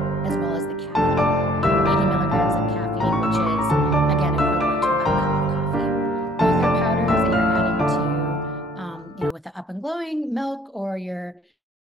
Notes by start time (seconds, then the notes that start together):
Already playing: G1 G2 A#4 G5 A#5
0.29 D4 G4
0.95 F1 F2 A3 D4 A4 A5
1.17 D5 A5 D6
1.63 G1 G2 A#3 E4 G4 E5 E6
1.86 D5 A#5 D6
2.31 A1 A2 A3 D4 F4 A4 F5 A5
3.00 A1 A2 A3 C#4 E4 A#5
3.13 C#6
3.23 E6
3.35 D6
3.46 C#6
3.58 A#5
3.70 D2 D3 A4 A5
3.92 D5 A5 D6
4.38 A3 D4 F4 E5 E6
4.61 D5 D6
4.82 C5 C6
5.05 G1 G2 A#4 G5 A#5
5.73 A#3 D4 G4
6.39 F1 F2 A3 D4 A4 A5
6.63 D5 A5 D6
7.08 A1 A2 A3 C#4 A4 E5 E6
7.32 F5 F6
7.55 E5 E6
7.79 D3 F4 A4 D5 A5 D6
9.21 D3 A4